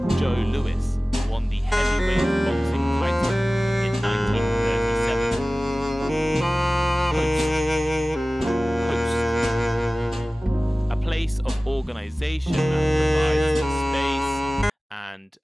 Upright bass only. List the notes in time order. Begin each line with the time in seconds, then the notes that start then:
0.09 F1
2.16 D#2
3.21 A#1
4.26 G#1
5.31 G1
6.34 C2
8.40 D#2
9.43 A1
10.46 G#1
11.84 D#2
12.17 C2
12.52 C#2
14.58 G#1